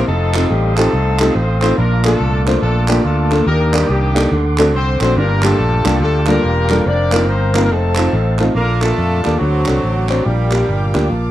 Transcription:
Already playing: C6
0.08 F1 A3 C4 D#4 A4 F5 D#6
0.34 A3 C4 D#4 F4 A4, clap
0.50 A1 G3 G4
0.76 A3 C4 D#4 F4 G4 A4, clap
0.93 C2
1.20 A3 C4 D#4 F4 G4, clap
1.34 A1 C4 C5
1.61 A3 C4 D#4 F4 C5, clap
1.77 A#1 A#2 A#3 D4 F4 A#4 A5 D6
2.04 A3 A#3 D4 F4 A4, clap
2.20 C2
2.46 A3 A#3 D4 F4 C5, clap
2.62 A#1 A3 D4 F4 A4
2.88 G3 A3 A#3 D4 F4 G4 A4, clap
3.05 D2 A3 D4 F4 A4
3.31 A3 A#3 D4 F4 A4, clap
3.47 D#2 D#3 A#3 D4 G4 A#4 G5 D6 D#6
3.73 G3 A#3 D4 D#4 G4 A#4, clap
3.89 C2 G3 A#3 D4 G4
4.15 A#3 D4 D#4 G4 A4, clap
4.31 D2 D3 A4 F#5 C6
4.58 A3 C4 D4 F#4 A4, clap
4.73 C2 C4 C5
5.01 A#1 A3 C4 D4 F#4 C5, clap
5.16 G1 G2 A#3 D4 F4 G4 A#4 F5 G5
5.43 G3 A3 A#3 D4 F4 G4 A4, clap
5.59 A#1
5.84 C2 G3 A#3 D4 F4 G4, clap
6.00 D2 A3 D4 F4 A4
6.27 G3 A#3 D4 F4 A4 A#4, clap
6.44 E1
6.70 G3 A#3 D4 F4 A4, clap
6.86 F1 D4 A#4 C5 D5
7.12 A#3 C4 D#4 F4 A#4, clap
7.28 G1 C4 D#4 C5
7.54 A#3 C4 D#4 F4 A#4, clap
7.64 A#3 A#4
7.70 F1 A3 C4 D#4 A4 C5 A5
7.96 A3 C4 D#4 F4 A4, clap
8.13 A1
8.39 A3 C4 D#4 F4 A4, clap
8.55 A#1 A#2 A#3 D4 F4 A4 A#4 F5 A5 D6
8.81 A3 A#3 D4 F4 A4, clap
8.98 F2
9.23 D#2 G3 A#3 D4 F4 A4, clap
9.38 D2 D3 F#3 A3 C4 F#4 C5 F#5 A5 C6 D6
9.65 C2 C4 D4 F#4 A4, clap
9.83 A1
10.08 F#3 C4 D4 F#4 C5, clap
10.23 A#1 A#2 G3 D4 G4 A#4 F5 G5 A#5 D6
10.52 A#3 D4 F4 G4, clap
10.69 G1
10.94 D2 A#3 D4 F4 G4, clap
11.10 A#1 A#2 A5

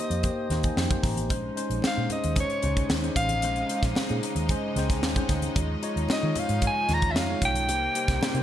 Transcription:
Already playing: A#3 D#4 G4 C5 D#5
0.10 F2 F5, closed hi-hat
0.23 A#3 D#4 G4 C5 G5, kick, closed hi-hat, muted conga
0.50 D#2 A#3 D#4 G4 C5, snare, closed hi-hat, muted conga, low conga
0.63 G#5, kick, closed hi-hat
0.76 F2 G5, snare, high conga
0.90 A#3 D#4 G4 C5, kick, closed hi-hat, high conga
1.03 A1 A#5, kick, snare, open hi-hat
1.16 closed hi-hat, high conga
1.29 A#1 C3 C#3 G#3 C#4 D#4 C5, kick, closed hi-hat, muted conga
1.56 G#3 C#4 D#4 C5, closed hi-hat
1.70 A#1, closed hi-hat
1.82 muted fingered electric bass stroke, snare, high conga
1.87 F5
1.95 A#2 G#3 C#4 D#4 C5
2.09 D#5, closed hi-hat, low conga
2.24 D#2, closed hi-hat
2.35 G#3 C#4 D#4 C#5, kick, closed hi-hat, muted conga
2.40 C#5
2.50 closed hi-hat
2.62 C#2 G#3 C#4 D#4 C5, closed hi-hat, muted conga, low conga
2.77 kick, closed hi-hat
2.89 D#2, snare, high conga
3.03 G#3 C#4 D#4 C5, closed hi-hat
3.16 A1 F5, kick, closed hi-hat
3.28 closed hi-hat, high conga
3.42 A#1 G#3 C#4 D#4 C5, closed hi-hat, muted conga
3.56 closed hi-hat
3.69 G#3 C#4 D#4 C5, closed hi-hat
3.83 A#1, kick, snare, closed hi-hat
3.95 snare, high conga
4.09 A#2 G#3 C#4 D#4 G#4, closed hi-hat
4.23 A#5, closed hi-hat
4.35 D#2, closed hi-hat
4.49 G#3 C#4 D#4 C5 G#5, kick, closed hi-hat, muted conga
4.76 C#2 G#3 C#4 D#4 C5 G5, snare, closed hi-hat, muted conga, low conga
4.90 kick, snare, closed hi-hat
5.02 D#2 F5, snare, high conga
5.16 G#3 C#4 D#4 C5, kick, closed hi-hat
5.29 D2, kick, snare, closed hi-hat
5.42 closed hi-hat, high conga
5.55 D#2 F3 G#3 D#4 F4 C#5, kick, closed hi-hat, muted conga
5.82 G#3 D#4 F4 C#5, closed hi-hat
5.96 D#2, closed hi-hat
6.09 D#5, snare, high conga
6.23 D#3 G#3 D#4 F4 C#5
6.35 closed hi-hat, muted conga, low conga
6.40 F5
6.49 G#2, closed hi-hat
6.62 G#3 D#4 F4 C#5, kick, closed hi-hat, muted conga
6.67 G#5
6.89 D#2 G#3 D#4 F4 C#5, snare, closed hi-hat, muted conga, low conga
6.94 A#5
7.02 kick, closed hi-hat
7.11 E5, high conga
7.15 F2 F5, snare
7.29 G#3 D#4 F4 C#5
7.42 B1 G5, kick, closed hi-hat
7.54 closed hi-hat, high conga
7.67 C2 C3 G3 A#3 D#4 G4 C5, closed hi-hat, muted conga
7.95 A#3 D#4 G4 C5, closed hi-hat
8.08 C2, kick, snare, closed hi-hat
8.21 snare, high conga
8.34 C3 A#3 D#4 G4 C5, closed hi-hat

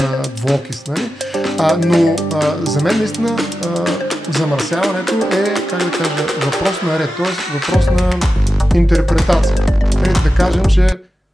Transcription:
0.00 G3 D4 D5, snare, closed hi-hat, riser
0.13 C5
0.24 open hi-hat
0.37 closed hi-hat
0.48 snare, closed hi-hat
0.73 open hi-hat
0.86 closed hi-hat
0.97 snare, closed hi-hat
1.21 C5, open hi-hat
1.34 G3 D4 G4 C5, closed hi-hat
1.45 snare
1.58 closed hi-hat
1.69 C5, open hi-hat
1.82 C5, closed hi-hat
1.93 D5, snare, closed hi-hat
2.07 D5
2.18 G3 D4 G4, open hi-hat
2.31 closed hi-hat
2.42 snare, closed hi-hat
2.66 G3 D4 G4, open hi-hat
2.79 closed hi-hat
2.90 snare, closed hi-hat
3.14 open hi-hat
3.28 closed hi-hat
3.39 snare
3.52 closed hi-hat
3.63 open hi-hat
3.76 closed hi-hat
3.87 C5, snare, closed hi-hat
4.00 C5
4.11 snare, open hi-hat
4.25 closed hi-hat
4.35 snare, closed hi-hat
4.60 snare, open hi-hat
4.73 closed hi-hat
4.84 snare, closed hi-hat
5.08 C5, snare, open hi-hat
5.21 G3 D4 G4 C5, closed hi-hat
5.32 snare
5.46 closed hi-hat
5.56 snare, open hi-hat
5.70 closed hi-hat
5.81 snare, closed hi-hat
5.94 snare
6.05 G3 D4 G4, snare, open hi-hat
6.18 A#4, snare, closed hi-hat
6.29 A#4, snare, closed hi-hat
6.42 snare
6.53 G3 D4 G4, snare, open hi-hat
6.66 snare, closed hi-hat
7.26 snare
7.39 snare
7.63 snare
7.74 G1 G3 D4 C5 D5, kick, closed hi-hat, sub drop
7.87 G1 C5
7.98 finger snap, open hi-hat
8.12 finger snap, closed hi-hat
8.22 kick, clap, closed hi-hat
8.36 G1
8.47 open hi-hat
8.60 G1, closed hi-hat
8.71 kick, closed hi-hat
8.95 C5, open hi-hat
9.08 G1 C5, closed hi-hat
9.19 kick, clap
9.33 G1, finger snap, closed hi-hat
9.43 C5, open hi-hat
9.57 C5, closed hi-hat
9.67 D5, kick, closed hi-hat
9.81 G1 D5
9.92 open hi-hat
10.05 finger snap, closed hi-hat
10.16 A#1, kick, clap, closed hi-hat
10.40 A#1, open hi-hat
10.53 kick, closed hi-hat
10.64 G1, kick, closed hi-hat
10.89 finger snap, open hi-hat

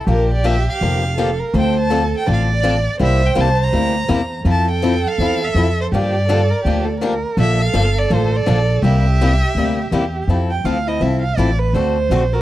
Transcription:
0.07 A#1 D3 F3 A#3 D4 G4 A#4
0.34 D5
0.44 D3 F3 A#3 D4 G4 E5
0.70 F5
0.81 F1 D3 F3 A#3 D4 G4
1.17 D3 F3 A#3 D4 G4 A4
1.40 A#4
1.54 D2 D3 F3 C4 D4 A4 C5
1.59 G5
1.80 A5
1.90 D3 F3 C4 D4 A4
2.17 G5
2.26 A1 D3 F3 C4 D4 A4 D5
2.33 F5
2.55 D5
2.63 D3 F3 C4 D4 A4
2.99 C2 C3 G3 A#3 E4 G4 C5
3.04 E5
3.27 G5
3.35 C2 C3 G3 A#3 E4 G4
3.41 A5
3.64 A#5
3.73 D2 C3 G3 A#3 E4 G4
4.08 E2 C3 G3 A#3 E4 G4
4.45 F2 F3 C4 E4 A4
4.51 A5
4.71 G5
4.82 F3 C4 E4 A4
5.08 F5
5.18 E2 F3 C4 E4 A4
5.44 E5
5.55 F2 F3 C4 E4 A4
5.81 C5
5.92 G2 D3 F3 A#3 D4 G4 D5
6.28 D3 F3 A#3 D4 G4 A4
6.50 A#4
6.65 D2 D3 F3 A#3 D4 G4
6.86 A4
7.00 D3 F3 A#3 D4 G4 A#4
7.37 A#1 D3 F3 A#3 D4 A4 E5
7.62 F5
7.73 G1 D3 F3 A#3 D4 A4
7.99 D5
8.10 A1 D3 F3 A#3 D4 A4
8.14 C5
8.37 D5
8.46 A#1 D3 F3 A#3 D4 A4
8.82 C2 C3 G3 A#3 E4 G4 E5
9.21 C3 G3 A#3 E4 G4
9.55 D2 C3 G3 A#3 E4 G4
9.91 E2 C3 G3 A#3 E4 G4
10.28 F2 F3 C4 E4 A4
10.51 G5
10.64 D2 F3 C4 E4 A4 F5
10.87 C4 E4 A4 D#5
11.00 C2 F3 C4 E4 A4 E5
11.22 F5
11.37 A1 F3 C4 E4 A4 D5
11.59 B4
11.73 D2 D3 A3 C4 F#4 A4 C5
12.10 A#1 D3 A3 C4 F#4 A4
12.33 C4 F#4 A4 A#4

